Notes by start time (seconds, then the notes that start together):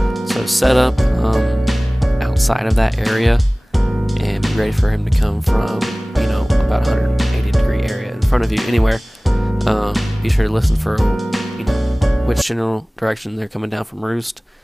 Already playing: G#2 F#3 B3 A#4
0.16 closed hi-hat
0.29 cross-stick, snare, closed hi-hat
0.63 B1 B2 A3 D4 C#5, open hi-hat
0.98 B1 B2 A3 D4 C#5, kick, closed hi-hat
1.33 B2 A3 D4 C#5, closed hi-hat
1.67 cross-stick, snare, closed hi-hat
2.01 B2 A3 D4 C#5, kick, closed hi-hat
2.36 kick, closed hi-hat
2.70 A1, kick, closed hi-hat
2.92 closed hi-hat
3.05 cross-stick, snare, closed hi-hat
3.26 kick
3.39 kick, closed hi-hat
3.73 G#1 G#2 F#3 B3 A#4, kick, closed hi-hat
4.09 closed hi-hat
4.43 cross-stick, snare, closed hi-hat
4.78 kick, closed hi-hat
5.12 D#2, kick, closed hi-hat
5.46 G#2 F#3 B3 A#4, kick, closed hi-hat
5.68 closed hi-hat
5.81 cross-stick, snare, closed hi-hat
6.15 B1 B2 A3 D4 C#5, open hi-hat
6.49 B1 B2 A3 D4 C#5, kick, closed hi-hat
6.85 B2 A3 D4 C#5, closed hi-hat
7.19 cross-stick, snare, closed hi-hat
7.53 B2 A3 D4 C#5, kick, closed hi-hat
7.88 closed hi-hat
8.22 A1, kick, closed hi-hat
8.43 closed hi-hat
8.57 cross-stick, snare, closed hi-hat
8.78 kick
8.91 open hi-hat
9.25 G#1 G#2 F#3 B3 A#4, kick, closed hi-hat
9.61 closed hi-hat
9.95 cross-stick, snare, closed hi-hat
10.29 kick, closed hi-hat
10.64 D#2, kick, closed hi-hat
10.98 G#2 F#3 B3 A#4, kick, closed hi-hat
11.19 closed hi-hat
11.33 cross-stick, snare, closed hi-hat
11.67 B1 B2 A3 D4 C#5, open hi-hat
12.01 B1 B2 A3 D4 C#5, kick, closed hi-hat
12.37 B2 A3 D4 C#5, closed hi-hat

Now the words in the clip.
So set up um, outside of that area and be ready for him to come from you know about 180 degree area in front of you anywhere. Um, be sure to listen for you know which general direction they're coming down from roost.